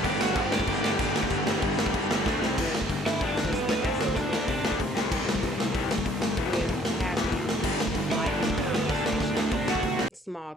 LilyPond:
<<
  \new Staff \with { instrumentName = "Lead electric guitar" } { \time 4/4 \key g \major \tempo 4 = 190 <g' g''>8 <fis' fis''>8 <g' g''>2.~ | <g' g''>2. r4 | r4. <e' e''>8 <d' d''>4 <b b'>4 | <c' c''>4 <d' d''>4 <d' d''>4 r4 |
r1 | r1 | r4. <e' e''>8 <d' d''>4 <b b'>4 | <d' d''>2 <d' d''>8 <fis' fis''>4 r8 | }
  \new Staff \with { instrumentName = "Distorted electric guitar" } { \clef bass \time 4/4 \key g \major <g, d g>8 <g, d g>8 <g, d g>8 <g, d g>8 <g, d g>8 <g, d g>8 <g, d g>8 <g, d g>8 | <g, d g>8 <g, d g>8 <g, d g>8 <g, d g>8 <g, d g>8 <g, d g>8 <d a d'>8 <c g c'>8 | r1 | r1 |
r1 | r1 | <g, d g>8 <g, d>8 <g, d>8 <g, d>8 <g, d g>8 <g, d>8 <g, d>8 <g, d>8 | <d a d'>8 <d a>8 <d a>8 <d a>8 <d a>8 <d a d'>8 <d a>8 <c g c'>8 | }
  \new Staff \with { instrumentName = "Overdriven electric guitar" } { \clef bass \time 4/4 \key g \major <g, d g>8 <g, d g>8 <g, d g>8 <g, d g>8 <g, d g>8 <g, d g>8 <g, d g>8 <g, d g>8 | <g, d g>8 <g, d g>8 <g, d g>8 <g, d g>8 <g, d g>8 <g, d g>8 <d a d'>8 <c g c'>8 | <g, d g>8 <g, d>8 <g, d>8 <g, d>8 <g, d g>8 <g, d>8 <g, d>8 <g, d>8 | <d a d'>8 <d a>8 <d a>8 <d a>8 <d a>8 <d a d'>8 <d a>8 <c g c'>8 |
<c g c'>8 <c g>8 <c g>8 <c g>8 <c g c'>8 <c g>8 <c g>8 <c g>8 | <e, b, e>8 <e, b,>8 <e, b,>8 <e, b,>8 <e, b,>8 <e, b, e>8 <e, b,>8 <e, b,>8 | <g, d g>8 <g, d>8 <g, d>8 <g, d>8 <g, d g>8 <g, d>8 <g, d>8 <g, d>8 | <d a d'>8 <d a>8 <d a>8 <d a>8 <d a>8 <d a d'>8 <d a>8 <c g c'>8 | }
  \new Staff \with { instrumentName = "Picked electric bass" } { \clef bass \time 4/4 \key g \major g,,8 g,,8 g,,4 g,,8 g,,8 g,,4 | g,,8 g,,8 g,,8 g,,8 g,,8 g,,8 d,8 c,8 | g,,8 g,,8 g,,8 g,,8 g,,8 d,8 g,,8 d,8 | d,8 d,8 d,8 d,8 c8 d,8 c8 c,8 |
c,8 c,8 c,8 c,8 c,8 g,,8 c,8 g,,8 | e,,8 e,,8 e,,8 e,,8 d,8 e,,8 d,8 e,,8 | g,,8 g,,8 g,,8 g,,8 g,,8 d,8 g,,8 d,8 | d,8 d,8 d,8 d,8 c8 d,8 c8 c,8 | }
  \new DrumStaff \with { instrumentName = "Drums" } \drummode { \time 4/4 <cymc bd>8 sn8 <cymc bd>8 sn16 bd16 <cymc bd>8 sn8 <cymc bd>8 sn16 bd16 | <cymc bd>8 sn8 <cymc bd>8 sn16 bd16 <cymc bd>8 sn8 <bd sn>8 sn8 | <cymc bd>8 sn16 bd16 <hho bd>8 sn8 <hho bd>8 sn16 bd16 <hho bd>8 sn8 | <hho bd>8 sn16 bd16 <hho bd>8 sn8 <hho bd>8 sn16 bd16 <hho bd>8 sn8 |
<cymc bd>8 sn16 bd16 <hho bd>8 sn8 <hho bd>8 sn16 bd16 <hho bd>8 sn8 | <hho bd>8 sn16 bd16 <hho bd>8 sn8 <hho bd>8 sn16 bd16 <hho bd>8 sn8 | <cymc bd>8 sn16 bd16 <hho bd>8 sn8 <hho bd>8 sn16 bd16 <hho bd>8 sn8 | <hho bd>8 sn16 bd16 <hho bd>8 sn8 <hho bd>8 sn16 bd16 <hho bd>8 sn8 | }
>>